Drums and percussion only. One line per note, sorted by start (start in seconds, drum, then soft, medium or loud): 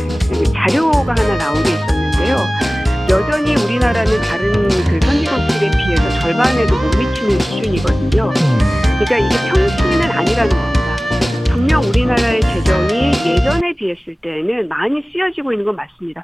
0.08 snare soft
0.08 low conga medium
0.20 kick medium
0.20 closed hi-hat medium
0.20 low conga medium
0.32 snare soft
0.45 kick medium
0.45 closed hi-hat medium
0.45 muted conga soft
0.45 low conga medium
0.68 snare loud
0.68 closed hi-hat medium
0.68 high conga medium
0.82 high conga medium
0.93 kick medium
0.93 closed hi-hat medium
1.07 high conga soft
1.17 kick loud
1.17 closed hi-hat loud
1.17 muted conga soft
1.40 closed hi-hat medium
1.40 muted conga soft
1.54 snare soft
1.65 snare loud
1.65 closed hi-hat loud
1.65 high conga medium
1.88 kick medium
1.88 closed hi-hat medium
2.12 kick medium
2.12 closed hi-hat medium
2.24 snare soft
2.37 closed hi-hat medium
2.37 muted conga soft
2.37 low conga medium
2.61 snare loud
2.61 closed hi-hat medium
2.61 high conga medium
2.72 high conga medium
2.85 kick medium
2.85 closed hi-hat medium
2.96 high conga soft
3.08 kick loud
3.08 closed hi-hat loud
3.08 muted conga soft
3.32 closed hi-hat medium
3.32 muted conga soft
3.45 snare soft
3.56 snare loud
3.56 closed hi-hat medium
3.56 high conga medium
3.81 kick medium
3.81 closed hi-hat medium
3.92 snare soft
3.92 low conga medium
4.06 kick medium
4.06 snare medium
4.06 low conga medium
4.22 snare medium
4.29 muted conga soft
4.29 low conga medium
4.53 mid tom medium
4.53 high conga medium
4.65 high conga medium
4.70 snare medium
4.86 floor tom medium
4.90 high conga soft
5.02 kick loud
5.02 crash loud
5.02 muted conga medium
5.26 ride medium
5.26 muted conga soft
5.49 snare loud
5.49 ride medium
5.49 high conga medium
5.72 kick loud
5.72 ride medium
5.85 low conga medium
5.96 kick medium
5.96 ride medium
6.09 snare soft
6.21 ride medium
6.21 muted conga soft
6.21 low conga medium
6.44 snare loud
6.44 ride medium
6.44 high conga medium
6.55 high conga medium
6.68 kick medium
6.68 ride medium
6.92 kick loud
6.92 ride medium
6.92 muted conga soft
7.15 ride medium
7.15 muted conga soft
7.29 snare soft
7.40 snare loud
7.40 ride medium
7.40 high conga medium
7.64 ride medium
7.76 snare soft
7.76 low conga medium
7.87 kick medium
7.87 ride medium
7.87 low conga medium
8.12 kick medium
8.12 ride medium
8.12 muted conga soft
8.12 low conga medium
8.35 snare loud
8.35 ride medium
8.35 high conga medium
8.49 high conga medium
8.60 kick medium
8.60 open hi-hat medium
8.60 ride medium
8.84 kick loud
8.84 hi-hat pedal medium
8.84 ride medium
8.84 muted conga soft
9.06 ride medium
9.06 muted conga soft
9.31 snare loud
9.31 ride medium
9.31 high conga medium
9.55 kick medium
9.55 ride medium
9.67 snare soft
9.67 low conga medium
9.78 kick medium
9.78 ride medium
9.90 snare soft
10.02 ride medium
10.02 muted conga soft
10.02 low conga medium
10.26 snare loud
10.26 ride medium
10.26 high conga medium
10.40 high conga medium
10.50 kick medium
10.50 ride medium
10.75 kick loud
10.75 ride medium
10.75 muted conga soft
10.98 ride medium
10.98 muted conga soft
11.11 snare soft
11.21 snare loud
11.21 ride medium
11.21 high conga medium
11.45 kick medium
11.45 ride medium
11.58 low conga medium
11.69 kick medium
11.69 ride medium
11.69 low conga medium
11.81 snare soft
11.94 kick medium
11.94 ride medium
11.94 muted conga soft
11.94 low conga medium
12.17 snare loud
12.17 ride medium
12.17 high conga medium
12.30 high conga medium
12.42 kick medium
12.42 open hi-hat medium
12.42 ride medium
12.54 high conga medium
12.66 kick loud
12.66 hi-hat pedal medium
12.66 ride medium
12.66 muted conga medium
12.89 ride medium
13.13 snare loud
13.13 ride medium
13.13 high conga medium
13.37 kick medium
13.37 ride medium
13.48 snare soft
13.48 low conga medium